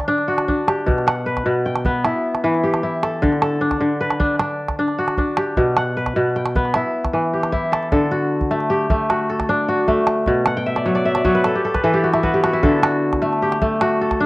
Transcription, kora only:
0.00 0.92 D3 medium
0.00 0.53 B4 medium
0.08 0.48 D4 medium
0.28 1.72 F#4 medium
0.48 2.16 D4 medium
0.68 1.13 G4 medium
0.86 1.45 B2 medium
1.07 1.72 F#5 medium
1.26 2.49 B4 medium
1.46 2.09 B2 medium
1.66 2.59 G5 medium
1.85 3.72 B3 medium
2.05 2.83 E4 medium
2.44 3.27 E3 medium
2.63 4.05 G4 medium
2.83 4.40 E4 medium
3.03 3.41 A4 medium
3.22 3.79 D3 medium
3.42 4.74 A4 medium
3.61 4.19 D4 medium
3.81 5.62 D3 medium
4.01 5.24 B4 medium
4.20 4.39 D4 medium
4.39 4.78 D4 medium
4.79 5.18 D4 medium
4.98 6.42 F#4 medium
5.18 6.86 D4 medium
5.38 5.83 G4 medium
5.57 6.15 B2 medium
5.77 6.42 F#5 medium
5.97 7.20 B4 medium
6.16 6.80 B2 medium
6.36 7.29 G5 medium
6.56 8.42 B3 medium
6.75 7.52 E4 medium
7.13 7.97 E3 medium
7.33 8.17 G4 medium
7.52 9.09 E4 medium
7.72 7.91 A4 medium
7.92 10.26 D3 medium
7.92 9.24 A4 medium
8.11 8.76 F#4 medium
8.51 8.90 A3 medium
8.70 9.74 G4 medium
8.90 9.87 A3 medium
9.10 9.68 F#4 medium
9.30 10.61 A4 medium
9.49 10.92 D4 medium
9.68 10.63 F#4 medium
9.88 11.88 A3 medium
10.27 11.50 B2 medium
10.47 11.43 F#5 medium
10.57 10.92 G5 medium
10.66 11.05 E5 medium
10.76 10.95 D5 medium
10.86 11.24 F#3 medium
10.86 11.21 C#5 medium
10.95 11.15 D5 medium
11.05 12.09 E5 medium
11.15 12.26 D5 medium
11.25 11.50 F#3 medium
11.25 12.39 C#5 medium
11.35 11.74 B4 medium
11.45 11.64 A4 medium
11.55 11.93 G4 medium
11.65 11.84 A4 medium
11.74 12.97 B4 medium
11.84 12.68 E3 medium
11.84 12.63 A4 medium
11.94 12.29 G4 medium
12.04 12.23 F#4 medium
12.13 12.53 E4 medium
12.23 14.10 B3 medium
12.23 12.44 F#4 medium
12.34 12.89 G4 medium
12.44 12.82 F#4 medium
12.53 14.10 E4 medium
12.63 14.25 D3 medium
12.63 13.95 A4 medium
12.83 13.48 F#4 medium
13.22 13.61 A3 medium
13.42 14.25 G4 medium
13.62 14.25 A3 medium
13.81 14.25 F#4 medium
14.01 14.25 A4 medium
14.21 14.25 D4 medium

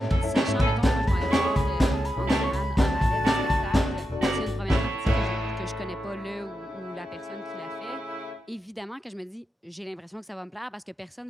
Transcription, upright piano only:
0.23 0.37 C#4 medium
0.23 0.37 E4 medium
0.23 0.38 A4 medium
0.23 0.37 C#5 medium
0.23 0.38 E5 loud
0.47 0.69 C#4 medium
0.47 0.69 E4 medium
0.47 0.69 A4 medium
0.47 0.69 C#5 medium
0.47 0.69 E5 loud
0.83 1.52 A2 medium
0.83 1.05 C#4 medium
0.83 1.05 E4 medium
0.83 1.05 A4 medium
0.83 1.05 C#5 medium
1.20 1.34 C#4 medium
1.20 1.34 E4 medium
1.20 1.34 A4 medium
1.20 1.35 C#5 medium
1.44 1.65 C#4 medium
1.44 1.65 E4 medium
1.44 1.65 A4 medium
1.44 1.65 C#5 medium
1.80 2.02 C#4 medium
1.80 2.02 E4 medium
1.80 2.02 A4 medium
1.80 2.02 C#5 medium
2.17 2.31 C#4 medium
2.17 2.31 E4 medium
2.17 2.31 A4 medium
2.17 2.31 C#5 medium
2.40 2.62 C#4 medium
2.40 2.62 E4 medium
2.40 2.62 A4 medium
2.40 2.62 C#5 medium
2.77 3.46 D3 medium
2.77 2.99 D4 medium
2.77 2.99 F#4 medium
2.77 2.98 A4 medium
2.77 2.99 D5 medium
3.12 3.27 D4 medium
3.12 3.27 F#4 medium
3.12 3.27 A4 medium
3.12 3.27 D5 medium
3.37 3.59 D4 medium
3.37 3.59 F#4 medium
3.37 3.59 A4 medium
3.37 3.59 D5 loud
3.73 3.95 D4 medium
3.73 3.95 F#4 medium
3.73 3.95 A4 medium
3.73 3.95 D5 loud
4.11 4.25 D4 medium
4.11 4.25 F#4 medium
4.11 4.25 A4 medium
4.11 4.25 D5 medium
4.34 4.56 D4 medium
4.34 4.56 F#4 medium
4.34 4.56 A4 medium
4.34 4.56 D5 loud
4.69 4.84 A1 medium
4.69 4.83 C#4 medium
4.69 4.84 E4 medium
4.69 4.84 A4 medium
4.69 4.85 C#5 medium
5.06 8.32 A1 medium
5.06 8.30 C#4 medium
5.06 8.31 E4 medium
5.06 8.32 A4 medium
5.06 8.34 C#5 medium

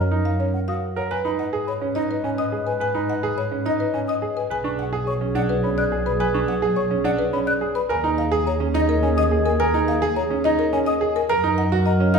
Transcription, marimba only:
0.00 0.16 D#5 medium
0.25 0.44 F5 medium
0.40 0.58 C#5 medium
0.68 0.87 F5 medium
0.97 1.15 C#5 medium
1.11 1.29 G#5 medium
1.39 1.58 F#5 medium
1.68 1.86 C#5 medium
1.95 2.14 D#5 medium
2.11 2.29 B4 medium
2.38 2.57 D#5 medium
2.67 2.85 B4 medium
2.81 2.99 G#5 medium
3.10 3.28 F#5 medium
3.38 3.56 C#5 medium
3.66 3.84 D#5 medium
3.80 3.98 B4 medium
4.09 4.27 D#5 medium
4.37 4.55 B4 medium
4.51 4.69 G#5 medium
4.79 4.97 F#5 medium
5.07 5.25 C#5 medium
5.35 5.54 D5 medium
5.49 5.68 B4 medium
5.78 5.96 D5 medium
6.06 6.24 B4 medium
6.20 6.39 G#5 medium
6.48 6.67 F#5 medium
6.76 6.95 C#5 medium
7.05 7.24 D5 loud
7.19 7.37 B4 medium
7.47 7.66 D5 loud
7.75 7.94 B4 medium
7.90 8.09 G#5 loud
8.18 8.37 F5 medium
8.47 8.65 C#5 medium
8.75 8.93 D#5 medium
8.89 9.07 A#4 medium
9.18 9.36 D#5 loud
9.46 9.64 A#4 medium
9.60 9.78 G#5 loud
9.88 10.07 F5 medium
10.16 10.35 C#5 medium
10.44 10.63 D#5 medium
10.59 10.77 A#4 medium
10.86 11.05 D#5 loud
11.16 11.34 A#4 medium
11.29 11.48 A#5 loud
11.58 11.76 F#5 medium
11.86 12.04 D#5 medium
12.14 12.18 F5 loud

